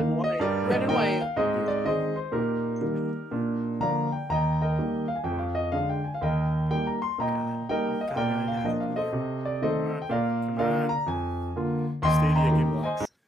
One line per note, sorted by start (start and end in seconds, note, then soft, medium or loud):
0.00 0.19 D#3 medium
0.00 0.19 A#3 medium
0.00 0.20 D#4 medium
0.00 0.23 F5 medium
0.24 0.40 D#5 medium
0.40 0.81 G2 medium
0.40 0.70 G4 medium
0.40 0.69 A#4 medium
0.40 0.71 D5 loud
0.72 0.88 D#5 medium
0.88 1.14 D#3 soft
0.88 1.15 A#3 soft
0.88 1.15 D#4 soft
0.88 1.18 A#4 medium
0.88 1.18 D#5 medium
0.88 1.19 G5 medium
1.21 1.37 F5 medium
1.36 1.77 G#2 medium
1.36 1.64 C4 soft
1.36 1.66 G#4 medium
1.36 1.66 C5 medium
1.36 1.68 D#5 medium
1.68 1.85 D5 medium
1.85 2.11 D#3 soft
1.85 2.12 G#3 soft
1.85 2.12 C4 soft
1.85 2.15 G#4 medium
1.85 2.14 C5 medium
1.85 2.16 D#5 medium
2.16 2.33 C5 medium
2.32 2.74 A#2 medium
2.32 3.75 D#4 medium
2.32 3.75 G4 soft
2.32 3.79 A#4 medium
2.81 3.08 D#3 soft
2.81 3.08 G3 soft
2.81 3.08 A#3 soft
3.31 3.72 A#2 medium
3.31 3.59 D4 soft
3.80 4.07 D3 soft
3.80 4.07 F3 soft
3.80 4.07 A#3 soft
3.80 4.10 D5 medium
3.80 4.10 F5 medium
3.80 4.11 A#5 medium
4.12 4.28 G5 medium
4.29 4.70 D#2 medium
4.29 4.59 D#5 medium
4.29 4.59 G5 medium
4.29 4.60 A#5 medium
4.61 5.06 A#4 soft
4.61 5.06 D#5 medium
4.61 5.09 G5 medium
4.79 5.05 D#3 soft
4.79 5.05 G3 soft
4.79 5.05 A#3 soft
5.08 5.16 F5 medium
5.16 5.24 G#5 medium
5.24 5.65 F2 medium
5.24 5.40 G5 medium
5.39 5.55 F5 medium
5.55 5.73 D#5 medium
5.71 5.99 D3 soft
5.71 5.99 G#3 soft
5.71 6.00 D4 soft
5.71 5.88 F5 medium
5.89 6.05 G5 medium
6.04 6.13 G#5 soft
6.14 6.22 F5 medium
6.21 6.63 D#2 medium
6.21 6.68 A#4 medium
6.21 6.68 D#5 medium
6.21 6.69 G5 medium
6.71 6.97 G3 soft
6.71 6.97 A#3 soft
6.71 6.98 D#4 soft
6.71 6.86 G5 medium
6.87 7.02 A#5 medium
7.02 7.19 C6 medium
7.18 7.60 A#2 medium
7.18 7.65 D#5 medium
7.18 7.65 G5 medium
7.18 7.68 A#5 medium
7.69 7.96 G3 soft
7.69 7.95 A#3 soft
7.69 7.96 D#4 soft
7.69 7.99 A#4 medium
7.69 7.99 D#5 medium
7.69 8.00 G5 medium
8.01 8.09 D#5 medium
8.08 8.17 F5 medium
8.16 8.57 A#2 medium
8.16 8.46 A#4 medium
8.16 8.46 D5 medium
8.16 8.48 G5 medium
8.48 8.56 F5 medium
8.57 8.65 G5 medium
8.64 8.91 F3 soft
8.64 8.91 A#3 soft
8.64 8.92 D4 soft
8.64 8.81 D#5 medium
8.80 8.96 F5 medium
8.96 9.42 A4 soft
8.96 9.42 C5 soft
8.96 9.45 D#5 medium
9.13 9.54 C3 medium
9.45 9.62 D5 medium
9.62 9.89 D#3 soft
9.62 9.89 A3 soft
9.62 9.89 C4 soft
9.62 10.00 A4 medium
9.62 10.01 C5 medium
9.62 10.02 D#5 medium
10.02 10.11 G5 medium
10.09 10.51 A#2 medium
10.09 10.57 A#4 medium
10.09 10.57 D5 medium
10.09 10.57 F5 medium
10.58 10.85 D3 soft
10.58 10.85 A#3 medium
10.58 10.85 F4 medium
10.58 10.89 A#4 medium
10.58 10.89 D5 medium
10.58 10.91 F5 medium
10.89 11.07 A#5 medium
11.06 11.48 F2 medium
11.06 11.56 G#5 medium
11.56 11.83 D3 soft
11.56 11.83 A#3 medium
11.56 11.83 F4 medium
12.02 12.45 D#2 medium
12.02 12.34 D#5 medium
12.02 12.34 G5 medium
12.02 12.35 C6 loud
12.35 12.82 D#5 medium
12.35 12.82 G5 medium
12.35 12.84 A#5 medium
12.51 12.79 D#3 medium
12.51 12.79 A#3 soft
12.51 12.79 G4 medium
12.83 13.05 C5 medium
12.83 13.05 D#5 medium
12.83 13.05 G#5 medium
13.00 13.05 G#2 medium